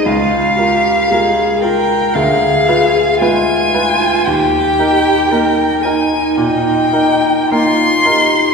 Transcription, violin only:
\new Staff \with { instrumentName = "Violin" } { \time 4/4 \key ees \mixolydian \tempo 4 = 57 f''4. g''8 f''4 aes''4 | g''4. aes''8 g''4 c'''4 | }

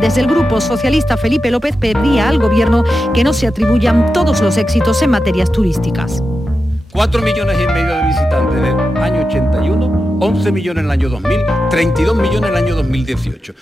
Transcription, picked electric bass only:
\new Staff \with { instrumentName = "Picked electric bass" } { \clef bass \time 4/4 \key bes \major \tempo 4 = 126 g,,8 r16 g,,16 b,,8. g,,16 g,,8 f,,8. r16 g,,16 b,,16 | c,8. d,8. ees,8. r16 ees,16 d,16 c,16 r16 c,16 d,16 | ees,8 r16 ees,16 g,8. ees,16 ees,8 d,8. ees,16 aes,,8 | bes,,8. c,8. d,8. r16 d,16 c,16 bes,,16 r16 aes,,16 bes,,16 |
c,8 r16 c,16 ees,8. c,16 c,8. bes,,8 r16 c,16 d,16 | ees,8. f,8. g,8. r16 g,16 ees,16 c,16 r16 g,,16 aes,,16 | bes,,8 r16 bes,,16 d,8. bes,,16 r16 bes,,16 aes,,16 bes,,16 c,16 r16 bes,,16 bes,,16 | }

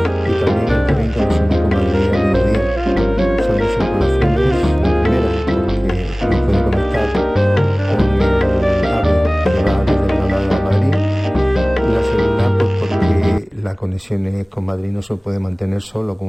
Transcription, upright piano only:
\new Staff \with { instrumentName = "Upright piano" } { \time 4/4 \key c \minor \tempo 4 = 143 <aes c' ees' g'>8. r16 <ees aes c' g'>4~ <ees aes c' g'>16 r8 <aes c' ees' g'>8 r16 <aes c' ees' f'>16 r16 | <g c' des' f'>8. r16 <g c' des' f'>4~ <g c' des' f'>16 r8 <g c' des' f'>8 r16 <g c' des' f'>16 r16 | <bes c' ees' f'>8. r16 <bes c' ees' f'>4~ <bes c' ees' f'>16 r8 <bes c' ees' f'>8 r16 <bes c' ees' f'>16 r16 | <g c' e' f'>8. r16 <g c' e' f'>4 r8. <ais b dis' f'>8 r16 <ais b dis' f'>16 r16 |
<bes d' ees' g'>8. r16 <bes d' ees' g'>4~ <bes d' ees' g'>16 r8 <bes d' ees' g'>8 r16 <bes d' ees' g'>16 r16 | <bes d' ees' g'>8. r16 <bes d' ees' g'>4~ <bes d' ees' g'>16 r8 <bes d' ees' g'>8 r16 <bes d' ees' g'>16 r16 | <bes d' ees' g'>8. r16 <bes d' ees' g'>4~ <bes d' ees' g'>16 r8 <bes d' ees' g'>8 r16 <bes d' ees' g'>16 r16 | <aes bes e' g'>8. r16 <bes e' g' aes'>4~ <bes e' g' aes'>16 r8 <aes bes e' g'>8 r16 <aes bes e' g'>16 r16 | }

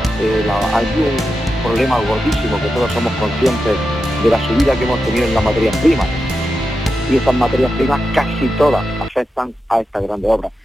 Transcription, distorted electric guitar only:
\new Staff \with { instrumentName = "Distorted electric guitar" } { \time 4/4 \key a \minor \tempo 4 = 106 <a, e a c' e'>16 <a c' e'>16 <e a c' e'>16 <a c' e'>16 <a, e a c' e'>8. <a c' e'>8 <a c' e'>16 <e a c' e'>16 <a c' e'>16 <a, e a c' e'>8 <e a c' e'>16 <a c' e'>16 | <d a d' f'>16 <a d' f'>16 <d a d' f'>16 <a d' f'>16 <d a d' f'>8. <a d' f'>8 <a d' f'>16 <d a d' f'>16 <a d' f'>16 <d a d' f'>8 <d a d' f'>16 <a d' f'>16 | <c e g c' e'>16 <g c' e'>16 <e g c' e'>16 <g c' e'>16 <c e g c' e'>8. <g c' e'>8 <g c' e'>16 <e g c' e'>16 <g c' e'>16 <c e g c' e'>8 <e g c' e'>16 <g c' e'>16 | <a, e a>1 | }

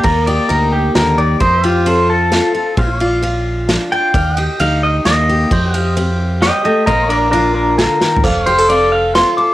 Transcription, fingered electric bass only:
\new Staff \with { instrumentName = "Fingered electric bass" } { \clef bass \time 3/4 \key bes \major \tempo 4 = 132 ees,4 d,4 ees,4 | f,2. | bes,,2. | ees,4 d,4 ees,4 |
f,2. | bes,,2. | f,,2. | }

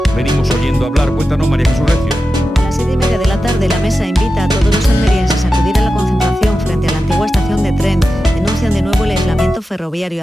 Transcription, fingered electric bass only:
\new Staff \with { instrumentName = "Fingered electric bass" } { \clef bass \time 7/8 \key fis \minor \tempo 4 = 132 fis,,2 fis,,4. | e,,8 e,,4. e,,4. | fis,,2 fis,,4. | b,,8 b,,4. b,,4. |
fis,,2 fis,,4. | e,,8 e,,4. e,,4. | }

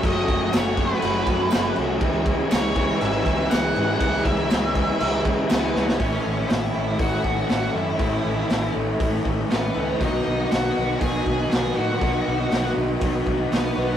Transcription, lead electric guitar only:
\new Staff \with { instrumentName = "Lead electric guitar" } { \time 4/4 \key a \lydian \tempo 4 = 120 dis''4 cis''8 b'2 r8 | r4 cis''4 e''8 e''8 fis''4 | fis''8 e''2 r8 b4 | cis'4 e'4 fis'4 fis'8 e'8~ |
e'4. r4. b4 | dis'4 fis'4 gis'4 gis'8 fis'8~ | fis'4. r4. b4 | }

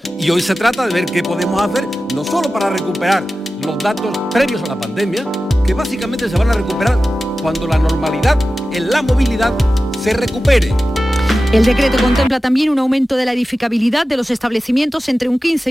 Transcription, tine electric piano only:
\new Staff \with { instrumentName = "Tine electric piano" } { \time 4/4 \key c \major \tempo 4 = 176 <g c' d' e' b'>2~ <g c' d' e' b'>8 <g c' d' e' b'>4 <g c' d' e' d''>8 | <g c' d' e' b'>2~ <g c' d' e' b'>8 <g c' d' e' b'>4 <g c' d' e' d''>8 | <g b d' f' a'>2~ <g b d' f' a'>8 <g b d' f' a'>4 <g b d' f' d''>8 | <g b d' f' a'>2~ <g b d' f' a'>8 r8. <g b d' f' a'>8. |
<g c' d' e' b'>2~ <g c' d' e' b'>8 <g c' d' e' b'>4 <g c' d' e' d''>8 | <g c' d' e' b'>2~ <g c' d' e' b'>8 <g c' d' e' b'>4 <g c' d' e' d''>8 | <g c' d' f' a'>2~ <g c' d' f' a'>8 <g c' d' f' a'>4 <g c' d' f' d''>8 | <g c' d' f' a'>2~ <g c' d' f' a'>8 r8. <g c' d' f' a'>8. |
<g c' d' b'>2~ <g c' d' b'>8 <g c' d' e' b'>4 <g c' d' e' d''>8 | }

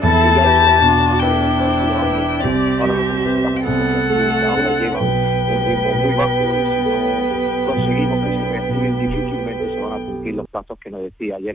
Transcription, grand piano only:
\new Staff \with { instrumentName = "Grand piano" } { \time 12/8 \key g \major \tempo 4. = 44 e,8 b'8 b,8 b'8 c''8 b'8 c,8 g8 <c' b'>8 c,8 a8 <d' a'>8 | b,,8 g'8 b,8 g'8 a'8 g'8 b,,8 d'8 b,8 g'8 a'8 g'8 | }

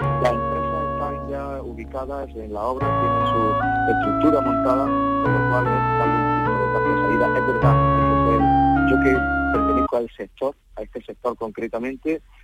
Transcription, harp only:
\new Staff \with { instrumentName = "Harp" } { \time 6/8 \key des \major \tempo 4. = 50 <des, bes des' f' aes'>2. | \key b \minor a,,8 b8 cis'8 e'8 cis'8 b8 | b,,8 a8 d'8 a8 d'8 a8 | cis,8 gis8 cis'8 dis'8 cis'8 gis8 | }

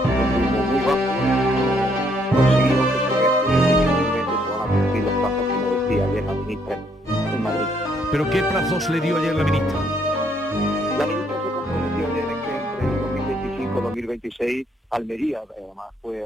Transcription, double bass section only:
\new Staff \with { instrumentName = "Double bass section" } { \clef bass \time 3/4 \key g \phrygian \tempo 4 = 155 c,4 r2 | c,4 r2 | c,4 r2 | f,,4 r2 |
g,,4 r2 | g,,4 r2 | a,,4 r2 | bes,,4 r2 |
g,,4 r2 | aes,,4 r2 | f,,4 r2 | g,,4 r4 g,,4 | }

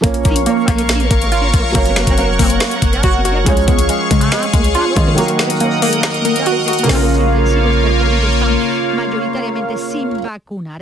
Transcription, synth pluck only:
\new Staff \with { instrumentName = "Synth pluck" } { \time 4/4 \key bes \minor \tempo 4 = 140 bes8 bes8 bes8 bes8 bes8 bes8 f'8 f'8 | bes8 bes8 bes8 bes8 bes8 bes8 ges'8 ges'8 | aes8 aes8 aes8 aes8 aes8 aes8 f'8 f'8 | bes8 bes8 bes8 bes8 bes8 bes8 ges'8 ges'8 |
<bes des' f'>1~ | <bes des' f'>1 | }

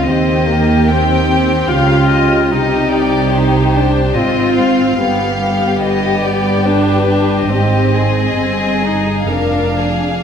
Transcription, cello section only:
\new Staff \with { instrumentName = "Cello section" } { \clef bass \time 3/4 \key c \phrygian \tempo 4 = 72 ees2 des4 | \key c \minor c2 aes,4 | g,2. | aes,4 g,4 f,4 | }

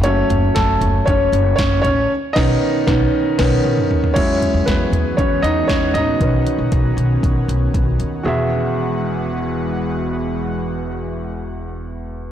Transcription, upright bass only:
\new Staff \with { instrumentName = "Upright bass" } { \clef bass \time 4/4 \key e \major \tempo 4 = 117 fis,,8 fis,,8 fis,,8 fis,,8 fis,,8 fis,,8 fis,,8 a,,8 | r8 b,,8 r8 b,,8 r8 b,,8 r4 | e,8 r16 e,16 e,8 e,8 e,8 e,8 e,8 a,,8 | b,,8 r16 b,,16 b,,8 b,,8 b,,8 b,,8 b,,8 dis,8 |
e,,1~ | e,,1 | }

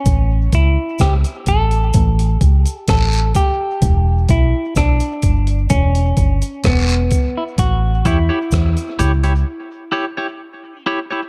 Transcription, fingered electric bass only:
\new Staff \with { instrumentName = "Fingered electric bass" } { \clef bass \time 4/4 \key a \mixolydian \tempo 4 = 64 a,,8 cis,16 r16 cis,16 r16 a,,8 a,,8 cis,16 r16 a,,8 r8 | e,,8 b,,16 r16 b,,16 r16 g,,8 e,,8 g,,16 r16 e,,8 r8 | a,,8 e,16 r16 e,16 r16 cis,8 r2 | }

